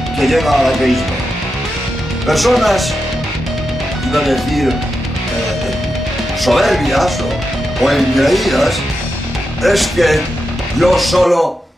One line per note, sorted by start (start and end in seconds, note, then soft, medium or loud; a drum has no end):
0.00 0.31 F#5 loud
0.06 0.17 D#1 medium
0.06 0.18 D#2 medium
0.06 0.18 A#2 medium
0.06 kick medium
0.18 0.28 F#1 loud
0.18 0.29 F#2 medium
0.18 0.29 C#3 loud
0.18 kick medium
0.29 0.40 D#1 medium
0.29 0.40 D#2 medium
0.29 0.40 A#2 medium
0.29 1.05 E5 medium
0.29 kick loud
0.29 china medium
0.40 0.51 D#1 medium
0.40 0.52 D#2 medium
0.40 0.53 A#2 medium
0.40 kick medium
0.52 1.05 E1 medium
0.52 1.08 E2 medium
0.52 1.08 B2 loud
0.52 1.08 E3 loud
0.52 kick medium
0.74 snare loud
0.74 china medium
1.08 1.19 F#1 medium
1.08 1.20 F#2 medium
1.08 1.20 C#3 loud
1.08 kick loud
1.19 1.30 D#1 loud
1.19 1.31 D#2 loud
1.19 1.30 A#2 loud
1.19 kick medium
1.19 china medium
1.31 1.42 A#1 medium
1.31 1.42 A#2 medium
1.31 1.42 F3 loud
1.31 kick medium
1.42 1.53 B1 loud
1.42 1.53 B2 medium
1.42 1.54 F#3 loud
1.42 kick medium
1.54 1.64 C#2 medium
1.54 1.64 C#3 loud
1.54 1.64 G#3 loud
1.54 kick medium
1.64 1.76 D#1 medium
1.64 1.76 D#2 medium
1.64 1.76 A#2 loud
1.64 2.31 A#4 medium
1.64 kick loud
1.64 crash loud
1.64 china medium
1.76 1.87 B1 medium
1.76 1.87 B2 medium
1.76 1.87 F#3 loud
1.76 kick medium
1.88 1.98 D#1 medium
1.88 1.98 D#2 medium
1.88 1.98 A#2 medium
1.88 kick medium
1.99 2.10 D#1 medium
1.99 2.09 D#2 medium
1.99 2.09 A#2 medium
1.99 kick medium
2.10 2.21 D#1 medium
2.10 2.20 D#2 medium
2.10 2.20 A#2 medium
2.10 kick medium
2.10 china medium
2.21 2.32 D#1 medium
2.21 2.32 D#2 medium
2.21 2.32 A#2 medium
2.21 kick medium
2.31 2.44 D#1 medium
2.31 2.43 D#2 medium
2.31 2.43 A#2 medium
2.31 2.58 G#4 medium
2.31 kick medium
2.44 2.65 D#1 loud
2.44 2.66 D#2 medium
2.44 2.66 A#2 loud
2.44 2.67 D#3 loud
2.44 kick medium
2.55 3.19 D#5 loud
2.55 snare loud
2.55 china medium
2.67 2.78 F#1 medium
2.67 2.78 F#2 medium
2.67 2.78 C#3 loud
2.67 kick loud
2.78 2.89 D#1 medium
2.78 2.90 D#2 medium
2.78 2.90 A#2 medium
2.78 kick medium
2.90 3.11 D#1 loud
2.90 3.12 D#2 medium
2.90 3.12 A#2 loud
2.90 3.12 D#3 loud
2.90 kick medium
3.01 china medium
3.13 3.23 D#1 medium
3.13 3.24 D#2 medium
3.13 3.24 A#2 medium
3.13 kick medium
3.24 3.34 G#1 loud
3.24 3.35 G#2 loud
3.24 3.35 D#3 loud
3.24 kick medium
3.35 3.45 D#1 medium
3.35 3.46 D#2 medium
3.35 3.46 A#2 medium
3.35 kick medium
3.46 3.57 D#1 medium
3.46 3.57 D#2 medium
3.46 3.57 A#2 medium
3.46 3.82 D#5 loud
3.46 kick medium
3.46 china medium
3.58 3.68 D#1 medium
3.58 3.68 D#2 medium
3.58 3.69 A#2 medium
3.58 kick medium
3.69 3.79 D#1 medium
3.69 3.79 D#2 medium
3.69 3.80 A#2 medium
3.69 kick medium
3.80 3.91 F#1 medium
3.80 3.91 F#2 medium
3.80 3.91 C#3 loud
3.80 3.94 E5 loud
3.80 kick medium
3.91 4.02 D#1 medium
3.91 4.01 D#2 medium
3.91 4.02 A#2 medium
3.91 4.83 F#5 loud
3.91 kick medium
3.91 china medium
4.02 4.13 D#1 medium
4.02 4.14 D#2 medium
4.02 4.13 A#2 medium
4.02 kick medium
4.13 4.25 A1 medium
4.13 4.24 A2 medium
4.13 4.25 E3 loud
4.13 kick medium
4.24 4.36 D#1 medium
4.24 4.34 D#2 medium
4.24 4.35 A#2 medium
4.24 kick medium
4.35 4.48 D#1 medium
4.35 4.45 D#2 medium
4.35 4.46 A#2 medium
4.35 snare loud
4.35 china medium
4.47 4.69 D#1 medium
4.47 4.65 D#2 medium
4.47 4.66 A#2 medium
4.47 kick loud
4.69 4.81 D#1 medium
4.69 4.80 D#2 medium
4.69 4.80 A#2 medium
4.69 kick medium
4.81 4.93 D#1 medium
4.81 4.91 D#2 medium
4.81 4.91 A#2 medium
4.81 kick loud
4.81 china medium
4.92 5.04 D#1 medium
4.92 5.03 D#2 medium
4.92 5.03 A#2 medium
4.92 kick medium
5.04 5.16 D#1 medium
5.04 5.16 D#2 medium
5.04 5.15 A#2 medium
5.04 kick medium
5.16 5.27 B1 medium
5.16 5.26 B2 loud
5.16 5.26 F#3 loud
5.16 kick medium
5.27 5.38 D#1 loud
5.27 5.38 D#2 loud
5.27 5.37 A#2 loud
5.27 6.11 D#5 loud
5.27 kick medium
5.27 crash loud
5.27 china medium
5.38 5.49 B1 loud
5.38 5.49 B2 medium
5.38 5.49 F#3 loud
5.38 kick medium
5.49 5.61 D#1 medium
5.49 5.60 D#2 medium
5.49 5.61 A#2 medium
5.49 kick medium
5.61 5.72 D#1 medium
5.61 5.71 D#2 medium
5.61 5.71 A#2 medium
5.61 kick medium
5.72 5.83 D#1 medium
5.72 5.82 D#2 medium
5.72 5.82 A#2 medium
5.72 kick loud
5.72 china medium
5.84 5.94 D#1 medium
5.84 5.93 D#2 medium
5.84 5.93 A#2 medium
5.84 kick medium
5.94 6.06 D#1 medium
5.94 6.04 D#2 medium
5.94 6.05 A#2 medium
5.94 kick medium
6.06 6.28 D#1 loud
6.06 6.28 D#2 loud
6.06 6.28 A#2 medium
6.06 6.28 D#3 loud
6.06 kick medium
6.12 6.18 C#5 medium
6.18 6.65 D#5 loud
6.18 snare loud
6.18 china medium
6.28 6.40 F#1 loud
6.28 6.39 F#2 medium
6.28 6.40 C#3 loud
6.28 kick loud
6.40 6.51 D#1 medium
6.40 6.50 D#2 medium
6.40 6.50 A#2 medium
6.40 kick medium
6.51 6.73 D#1 medium
6.51 6.73 D#2 loud
6.51 6.73 A#2 loud
6.51 6.74 D#3 loud
6.51 kick medium
6.63 6.86 G#5 loud
6.63 china medium
6.74 6.85 D#1 medium
6.74 6.86 D#2 medium
6.74 6.85 A#2 medium
6.74 kick medium
6.85 6.96 G#1 medium
6.85 6.96 G#2 medium
6.85 6.97 D#3 loud
6.85 7.09 F#5 medium
6.85 kick medium
6.97 7.07 D#1 medium
6.97 7.08 D#2 medium
6.97 7.08 A#2 medium
6.97 kick medium
7.08 7.19 D#1 medium
7.08 7.19 D#2 medium
7.08 7.19 A#2 medium
7.08 7.31 D#5 loud
7.08 kick medium
7.08 china medium
7.19 7.30 D#1 medium
7.19 7.30 D#2 medium
7.19 7.30 A#2 medium
7.19 kick medium
7.31 7.41 D#1 medium
7.31 7.41 D#2 medium
7.31 7.42 A#2 medium
7.31 7.55 E5 medium
7.31 kick medium
7.42 7.53 F#1 loud
7.42 7.53 F#2 medium
7.42 7.53 C#3 loud
7.42 kick medium
7.53 7.64 D#1 medium
7.53 7.63 D#2 medium
7.53 7.64 A#2 medium
7.53 7.76 D#5 medium
7.53 kick loud
7.53 china medium
7.64 7.75 D#1 medium
7.64 7.76 D#2 medium
7.64 7.76 A#2 medium
7.64 kick medium
7.76 8.29 E1 medium
7.76 8.31 E2 medium
7.76 8.32 B2 medium
7.76 8.32 E3 loud
7.76 8.19 E5 medium
7.76 kick medium
7.99 snare loud
7.99 china medium
8.32 8.43 F#1 medium
8.32 8.43 F#2 medium
8.32 8.43 C#3 loud
8.44 8.55 D#1 medium
8.44 8.55 D#2 medium
8.44 8.54 A#2 loud
8.44 snare medium
8.55 8.66 A#1 medium
8.55 8.66 A#2 medium
8.55 8.66 F3 loud
8.66 8.77 B1 medium
8.66 8.77 B2 medium
8.66 8.78 F#3 loud
8.66 mid tom medium
8.77 8.88 C#2 medium
8.77 8.89 C#3 medium
8.77 8.89 G#3 loud
8.77 floor tom medium
8.90 8.99 D#1 loud
8.90 9.00 D#2 medium
8.90 9.01 A#2 loud
8.90 kick loud
8.90 crash loud
8.90 crash medium
9.00 9.11 D#1 medium
9.00 9.12 D#2 medium
9.00 9.12 A#2 medium
9.11 9.22 D#1 medium
9.11 9.22 D#2 medium
9.11 9.23 A#2 medium
9.22 9.33 D#1 medium
9.22 9.35 D#2 medium
9.22 9.35 A#2 medium
9.35 9.45 F#1 loud
9.35 9.46 F#2 medium
9.35 9.46 C#3 loud
9.35 kick loud
9.35 crash medium
9.45 9.56 D#1 medium
9.45 9.56 D#2 medium
9.45 9.57 A#2 medium
9.57 9.67 D#1 medium
9.57 9.67 D#2 medium
9.57 9.68 A#2 medium
9.68 9.79 D#1 medium
9.68 9.79 D#2 medium
9.68 9.80 A#2 medium
9.80 9.90 D#1 loud
9.80 9.91 D#2 loud
9.80 9.91 A#2 loud
9.80 kick loud
9.80 snare loud
9.80 crash medium
9.91 10.01 D#1 medium
9.91 10.02 D#2 medium
9.91 10.02 A#2 medium
10.02 10.13 D#1 medium
10.02 10.14 D#2 medium
10.02 10.14 A#2 medium
10.14 10.24 A1 loud
10.14 10.25 A2 medium
10.14 10.25 E3 loud
10.14 kick loud
10.25 10.35 D#1 medium
10.25 10.36 D#2 medium
10.25 10.36 A#2 medium
10.25 crash medium
10.36 10.47 D#1 medium
10.36 10.47 D#2 medium
10.36 10.47 A#2 medium
10.47 10.58 D#1 medium
10.47 10.59 D#2 medium
10.47 10.60 A#2 medium
10.59 10.70 D#1 loud
10.59 10.69 D#2 medium
10.59 10.70 A#2 loud
10.59 kick loud
10.70 10.81 D#1 medium
10.70 10.80 D#2 medium
10.70 10.81 A#2 medium
10.70 kick medium
10.70 crash medium
10.82 10.92 D#1 medium
10.82 10.93 D#2 medium
10.82 10.93 A#2 medium
10.93 11.04 G#1 loud
10.93 11.04 G#2 medium
10.93 11.04 D#3 loud
10.93 kick loud
11.04 11.15 D#1 medium
11.04 11.14 D#2 medium
11.04 11.15 A#2 medium
11.15 11.24 D#1 medium
11.15 11.24 D#2 medium
11.15 11.24 A#2 medium
11.15 crash medium